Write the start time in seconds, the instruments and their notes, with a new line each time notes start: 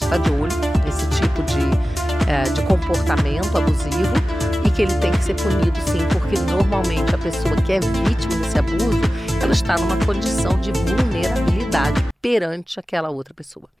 Already playing: analog synth bass D2, analog synth pad D4 A4 E5
0.01 synth arpeggio sound D4 D5, analog synth lead G4, mid tom, open hi-hat, shaker
0.14 synth arpeggio sound E4 E5, shaker
0.26 synth arpeggio sound D4 D5, kick, clap, shaker
0.38 analog synth lead F4, mid tom
0.50 synth arpeggio sound F4 F5, open hi-hat, shaker
0.63 synth arpeggio sound D4 D5, shaker
0.75 analog synth bass D2, analog synth lead G4, synth arpeggio sound E5 E6, kick, mid tom, shaker
0.87 synth arpeggio sound F4 F5
0.99 synth arpeggio sound E4 E5, open hi-hat, shaker
1.11 synth arpeggio sound D4 D5, analog synth lead G4, mid tom, shaker
1.23 synth arpeggio sound F4 F5, kick, clap, shaker
1.36 synth arpeggio sound E4 E5
1.48 synth arpeggio sound D4 D5, analog synth lead F4, mid tom, open hi-hat, shaker
1.60 synth arpeggio sound E4 E5, shaker
1.72 synth arpeggio sound D4 D5, kick, shaker
1.84 mid tom
1.97 synth arpeggio sound F4 F5, analog synth lead F4, open hi-hat, shaker
2.09 synth arpeggio sound D4 D5, shaker
2.21 synth arpeggio sound E5 E6, kick, clap, mid tom, open hi-hat, shaker
2.33 analog synth lead D4, synth arpeggio sound F4 F5
2.45 synth arpeggio sound E4 E5, open hi-hat, shaker
2.58 synth arpeggio sound D4 D5, mid tom, shaker
2.70 analog synth bass D2, analog synth lead E4, synth arpeggio sound F4 F5, analog synth pad D5, kick, shaker
2.82 synth arpeggio sound E4 E5
2.94 synth arpeggio sound D4 D5, mid tom, open hi-hat, shaker
3.06 synth arpeggio sound E4 E5, analog synth lead E4, shaker
3.19 synth arpeggio sound D4 D5, kick, clap, shaker
3.31 mid tom
3.43 synth arpeggio sound F4 F5, open hi-hat, shaker
3.55 synth arpeggio sound D4 D5, analog synth lead E4, shaker
3.67 synth arpeggio sound E5 E6, kick, mid tom, shaker
3.80 synth arpeggio sound F4 F5
3.92 synth arpeggio sound E4 E5, analog synth lead F4, open hi-hat, shaker
4.04 synth arpeggio sound D4 D5, mid tom, shaker
4.16 synth arpeggio sound F4 F5, kick, clap, shaker
4.28 synth arpeggio sound E4 E5, analog synth lead E4
4.41 synth arpeggio sound D4 D5, mid tom, open hi-hat, shaker
4.53 synth arpeggio sound E4 E5, shaker
4.65 analog synth bass D2, synth arpeggio sound D4 D5, analog synth lead F4, kick, shaker
4.77 mid tom
4.89 synth arpeggio sound F4 F5, open hi-hat, shaker
5.02 synth arpeggio sound D4 D5, analog synth lead F4, shaker
5.14 synth arpeggio sound E5 E6, kick, clap, mid tom, shaker
5.26 synth arpeggio sound F4 F5
5.38 analog synth lead E4, synth arpeggio sound E4 E5, open hi-hat, shaker
5.50 synth arpeggio sound D4 D5, mid tom, shaker
5.62 synth arpeggio sound F4 F5, kick, shaker
5.75 synth arpeggio sound E4 E5
5.87 synth arpeggio sound D4 D5, analog synth lead D4, mid tom, open hi-hat, shaker
5.99 synth arpeggio sound E4 E5, shaker
6.11 synth arpeggio sound D4 D5, kick, clap, open hi-hat, shaker
6.23 analog synth lead C4, mid tom
6.36 synth arpeggio sound F4 F5, open hi-hat, shaker
6.48 synth arpeggio sound D4 D5, shaker
6.60 analog synth bass A1, analog synth pad A3 E4, analog synth lead E4, synth arpeggio sound A5 A6, kick, shaker
6.72 synth arpeggio sound A4 A5, mid tom
6.84 synth arpeggio sound E4 E5, open hi-hat, shaker
6.97 synth arpeggio sound C4 C5, analog synth lead E4, shaker
7.09 synth arpeggio sound A4 A5, kick, clap, mid tom, shaker
7.21 synth arpeggio sound E4 E5
7.33 synth arpeggio sound C4 C5, open hi-hat, shaker
7.45 analog synth lead E4, synth arpeggio sound E4 E5, mid tom, shaker
7.58 synth arpeggio sound C4 C5, kick, shaker
7.82 analog synth lead E4, synth arpeggio sound A4 A5, mid tom, open hi-hat, shaker
7.94 synth arpeggio sound C4 C5, shaker
8.06 synth arpeggio sound A5 A6, kick, clap, shaker
8.19 analog synth lead E4, synth arpeggio sound A4 A5, mid tom
8.31 synth arpeggio sound E4 E5, open hi-hat, shaker
8.43 synth arpeggio sound C4 C5, shaker
8.55 analog synth bass A1, analog synth lead E4, synth arpeggio sound A4 A5, kick, mid tom, shaker
8.67 synth arpeggio sound E4 E5
8.80 synth arpeggio sound C4 C5, open hi-hat, shaker
8.92 analog synth lead E4, synth arpeggio sound E4 E5, mid tom, shaker
9.04 synth arpeggio sound C4 C5, kick, clap, shaker
9.28 analog synth lead E4, synth arpeggio sound A4 A5, mid tom, open hi-hat, shaker
9.41 synth arpeggio sound C4 C5, shaker
9.53 synth arpeggio sound A5 A6, kick, shaker
9.65 synth arpeggio sound A4 A5, mid tom
9.77 synth arpeggio sound E4 E5, analog synth lead E4, open hi-hat, shaker
9.89 synth arpeggio sound C4 C5, shaker
10.02 synth arpeggio sound A4 A5, kick, clap, mid tom, open hi-hat, shaker
10.14 analog synth lead C4, synth arpeggio sound E4 E5
10.26 synth arpeggio sound C4 C5, open hi-hat, shaker
10.38 synth arpeggio sound E4 E5, mid tom, shaker
10.50 analog synth bass A1, synth arpeggio sound C4 C5, analog synth lead C4, kick, shaker
10.75 synth arpeggio sound A4 A5, mid tom, open hi-hat, shaker
10.87 synth arpeggio sound C4 C5, analog synth lead C4, shaker
10.99 synth arpeggio sound A5 A6, kick, clap, shaker
11.11 synth arpeggio sound A4 A5, mid tom
11.23 synth arpeggio sound E4 E5, open hi-hat, shaker
11.36 synth arpeggio sound C4 C5, analog synth lead C4, shaker
11.48 synth arpeggio sound A4 A5, kick, mid tom, shaker
11.60 synth arpeggio sound E4 E5
11.72 synth arpeggio sound C4 C5, analog synth lead D4, open hi-hat, shaker
11.85 synth arpeggio sound E4 E5, mid tom, shaker
11.97 synth arpeggio sound C4 C5, kick, clap, shaker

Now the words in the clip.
está de olho nesse tipo de, é, de comportamento abusivo e que ele tem que ser punido sim, porque normalmente a pessoa que é vítima desse abuso, ela está numa condição de vulnerabilidade perante aquela outra pessoa.